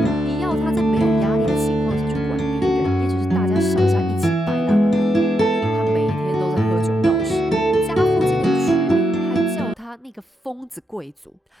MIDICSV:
0, 0, Header, 1, 2, 480
1, 0, Start_track
1, 0, Key_signature, 2, "major"
1, 0, Tempo, 465116
1, 39, Time_signature, 3, 2, 24, 8
1, 10049, End_track
2, 0, Start_track
2, 0, Title_t, "Steel-string acoustic guitar"
2, 0, Program_c, 0, 25
2, 0, Note_on_c, 0, 57, 53
2, 25, Note_on_c, 0, 38, 82
2, 55, Note_on_c, 0, 62, 92
2, 523, Note_off_c, 0, 57, 0
2, 527, Note_on_c, 0, 57, 53
2, 768, Note_off_c, 0, 62, 0
2, 795, Note_on_c, 0, 62, 80
2, 996, Note_on_c, 0, 50, 70
2, 1023, Note_off_c, 0, 62, 0
2, 1037, Note_on_c, 0, 64, 85
2, 1242, Note_off_c, 0, 57, 0
2, 1254, Note_on_c, 0, 57, 52
2, 1467, Note_off_c, 0, 57, 0
2, 1476, Note_off_c, 0, 38, 0
2, 1489, Note_on_c, 0, 38, 71
2, 1510, Note_off_c, 0, 64, 0
2, 1524, Note_on_c, 0, 62, 91
2, 1954, Note_off_c, 0, 50, 0
2, 1967, Note_on_c, 0, 50, 65
2, 2219, Note_on_c, 0, 61, 71
2, 2450, Note_off_c, 0, 62, 0
2, 2462, Note_on_c, 0, 62, 83
2, 2697, Note_off_c, 0, 62, 0
2, 2701, Note_on_c, 0, 66, 88
2, 2930, Note_off_c, 0, 38, 0
2, 2932, Note_off_c, 0, 50, 0
2, 2932, Note_off_c, 0, 61, 0
2, 2934, Note_on_c, 0, 42, 74
2, 2944, Note_on_c, 0, 61, 52
2, 3409, Note_on_c, 0, 54, 66
2, 3653, Note_off_c, 0, 66, 0
2, 3671, Note_on_c, 0, 64, 88
2, 3888, Note_off_c, 0, 42, 0
2, 3892, Note_off_c, 0, 64, 0
2, 3892, Note_on_c, 0, 43, 61
2, 3897, Note_on_c, 0, 66, 93
2, 4130, Note_off_c, 0, 43, 0
2, 4137, Note_on_c, 0, 42, 63
2, 4336, Note_off_c, 0, 54, 0
2, 4341, Note_off_c, 0, 61, 0
2, 4363, Note_on_c, 0, 52, 80
2, 4365, Note_on_c, 0, 64, 115
2, 4368, Note_off_c, 0, 66, 0
2, 4370, Note_off_c, 0, 42, 0
2, 4615, Note_on_c, 0, 59, 54
2, 4836, Note_on_c, 0, 56, 68
2, 5083, Note_on_c, 0, 62, 91
2, 5301, Note_off_c, 0, 64, 0
2, 5313, Note_on_c, 0, 64, 90
2, 5556, Note_off_c, 0, 62, 0
2, 5566, Note_on_c, 0, 69, 101
2, 5765, Note_off_c, 0, 56, 0
2, 5767, Note_off_c, 0, 52, 0
2, 5774, Note_off_c, 0, 59, 0
2, 5795, Note_off_c, 0, 64, 0
2, 5802, Note_on_c, 0, 45, 76
2, 5810, Note_on_c, 0, 62, 48
2, 6041, Note_off_c, 0, 62, 0
2, 6053, Note_on_c, 0, 62, 47
2, 6279, Note_on_c, 0, 50, 67
2, 6286, Note_off_c, 0, 45, 0
2, 6531, Note_off_c, 0, 69, 0
2, 6540, Note_on_c, 0, 66, 49
2, 6747, Note_off_c, 0, 62, 0
2, 6748, Note_off_c, 0, 66, 0
2, 6769, Note_off_c, 0, 50, 0
2, 6776, Note_on_c, 0, 45, 73
2, 6785, Note_on_c, 0, 69, 68
2, 7020, Note_on_c, 0, 64, 52
2, 7233, Note_off_c, 0, 64, 0
2, 7238, Note_off_c, 0, 69, 0
2, 7258, Note_on_c, 0, 38, 72
2, 7262, Note_off_c, 0, 45, 0
2, 7262, Note_on_c, 0, 64, 100
2, 7426, Note_on_c, 0, 67, 70
2, 7494, Note_off_c, 0, 67, 0
2, 7532, Note_on_c, 0, 66, 87
2, 7751, Note_on_c, 0, 50, 67
2, 7752, Note_off_c, 0, 66, 0
2, 7756, Note_on_c, 0, 69, 109
2, 7924, Note_off_c, 0, 64, 0
2, 7968, Note_off_c, 0, 69, 0
2, 7981, Note_on_c, 0, 69, 91
2, 8213, Note_off_c, 0, 69, 0
2, 8218, Note_on_c, 0, 66, 93
2, 8227, Note_on_c, 0, 45, 67
2, 8456, Note_off_c, 0, 66, 0
2, 8461, Note_off_c, 0, 45, 0
2, 8466, Note_on_c, 0, 47, 59
2, 8472, Note_on_c, 0, 66, 100
2, 8695, Note_off_c, 0, 38, 0
2, 8696, Note_off_c, 0, 66, 0
2, 8699, Note_off_c, 0, 47, 0
2, 8701, Note_off_c, 0, 50, 0
2, 8703, Note_on_c, 0, 49, 75
2, 8709, Note_on_c, 0, 66, 106
2, 8713, Note_on_c, 0, 54, 49
2, 8718, Note_on_c, 0, 58, 52
2, 8953, Note_on_c, 0, 64, 88
2, 9171, Note_off_c, 0, 54, 0
2, 9172, Note_off_c, 0, 64, 0
2, 9175, Note_off_c, 0, 49, 0
2, 9175, Note_on_c, 0, 54, 69
2, 9184, Note_on_c, 0, 64, 88
2, 9415, Note_off_c, 0, 66, 0
2, 9427, Note_on_c, 0, 62, 84
2, 9642, Note_off_c, 0, 64, 0
2, 9654, Note_off_c, 0, 62, 0
2, 9655, Note_on_c, 0, 64, 89
2, 9886, Note_off_c, 0, 58, 0
2, 9898, Note_on_c, 0, 58, 50
2, 10049, Note_off_c, 0, 54, 0
2, 10049, Note_off_c, 0, 58, 0
2, 10049, Note_off_c, 0, 64, 0
2, 10049, End_track
0, 0, End_of_file